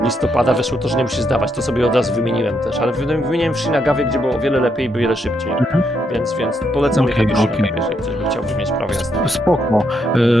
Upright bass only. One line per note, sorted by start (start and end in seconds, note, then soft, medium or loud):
0.23 0.50 E2 medium
0.68 0.95 A1 medium
1.12 1.40 F1 medium
1.58 1.85 E1 medium
2.03 2.31 B1 medium
2.49 2.77 E1 medium
2.95 3.22 B1 medium
3.40 3.68 A1 medium
3.85 4.13 C#2 medium
4.32 4.46 D2 loud
4.55 4.76 A2 medium
4.78 4.99 G#2 medium
5.01 5.22 F2 medium
5.24 5.51 E2 medium
5.70 5.97 B1 medium
6.15 6.42 E2 loud
6.61 6.89 B1 medium
7.07 7.34 A1 loud
7.53 7.80 E2 loud
7.99 8.26 A1 medium
8.42 8.70 F1 medium
8.89 9.16 E1 loud
9.35 9.62 B1 medium
9.80 10.07 E1 loud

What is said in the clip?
listopada weszło to, że nie musisz zdawać. To sobie od razu wymieniłem też, ale wymieniłem w Shinagawie, gdzie było o wiele lepiej i o wiele szybciej. Mhm. Więc, więc polecam okay, jechać do Shinagawie, okay. jeżeli ktoś by chciał wymienić prawo jazdy. Spoko. E,